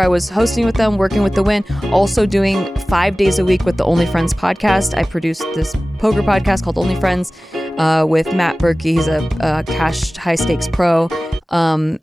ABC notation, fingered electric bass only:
X:1
M:4/4
L:1/16
Q:"Swing 16ths" 1/4=84
K:Ebm
V:1 name="Fingered electric bass" clef=bass
D,, z D,, C,, B,,,2 C,,2 z D,, C,,2 B,,,2 z2 | E,, z D,, C,, B,,,2 C,,2 z2 B,,,2 z4 | D,, z D,, C,, B,,,2 C,,2 z8 | E,, z D,, C,, B,,,2 C,,2 z2 B,,,2 z4 |]